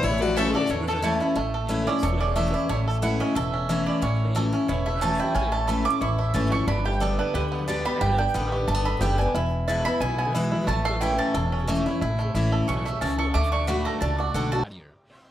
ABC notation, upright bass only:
X:1
M:4/4
L:1/8
Q:"Swing" 1/4=180
K:A
V:1 name="Upright bass" clef=bass
A,,,4 E,,4 | A,,,4 E,,,4 | A,,,4 E,,,4 | A,,,4 E,,,4 |
A,,,4 A,,,2 G,,,2 | =G,,,4 D,,4 | =G,,,2 A,,,2 G,,,2 F,,,2 | E,,,4 B,,,4 |
A,,,4 E,,,4 | A,,,2 A,,,2 B,,,2 C,,2 | D,,4 C,,2 B,,,2 |]